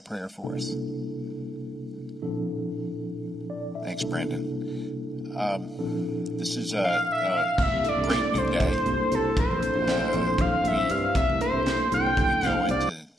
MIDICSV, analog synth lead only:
0, 0, Header, 1, 2, 480
1, 0, Start_track
1, 0, Tempo, 510204
1, 410, Time_signature, 7, 3, 24, 8
1, 12130, End_track
2, 0, Start_track
2, 0, Title_t, "Analog synth lead"
2, 0, Program_c, 0, 81
2, 6440, Note_on_c, 0, 77, 82
2, 6651, Note_off_c, 0, 77, 0
2, 6697, Note_on_c, 0, 76, 77
2, 6931, Note_on_c, 0, 77, 84
2, 6945, Note_off_c, 0, 76, 0
2, 7152, Note_off_c, 0, 77, 0
2, 7175, Note_on_c, 0, 76, 89
2, 7417, Note_on_c, 0, 74, 88
2, 7431, Note_off_c, 0, 76, 0
2, 7883, Note_on_c, 0, 72, 89
2, 7897, Note_off_c, 0, 74, 0
2, 8605, Note_on_c, 0, 69, 81
2, 8619, Note_off_c, 0, 72, 0
2, 8829, Note_off_c, 0, 69, 0
2, 8840, Note_on_c, 0, 72, 92
2, 9790, Note_on_c, 0, 77, 93
2, 9804, Note_off_c, 0, 72, 0
2, 10040, Note_on_c, 0, 76, 94
2, 10055, Note_off_c, 0, 77, 0
2, 10260, Note_on_c, 0, 77, 86
2, 10274, Note_off_c, 0, 76, 0
2, 10496, Note_off_c, 0, 77, 0
2, 10501, Note_on_c, 0, 76, 96
2, 10720, Note_off_c, 0, 76, 0
2, 10738, Note_on_c, 0, 72, 95
2, 11182, Note_off_c, 0, 72, 0
2, 11234, Note_on_c, 0, 79, 106
2, 11723, Note_off_c, 0, 79, 0
2, 11723, Note_on_c, 0, 77, 106
2, 11905, Note_off_c, 0, 77, 0
2, 11956, Note_on_c, 0, 74, 89
2, 12130, Note_off_c, 0, 74, 0
2, 12130, End_track
0, 0, End_of_file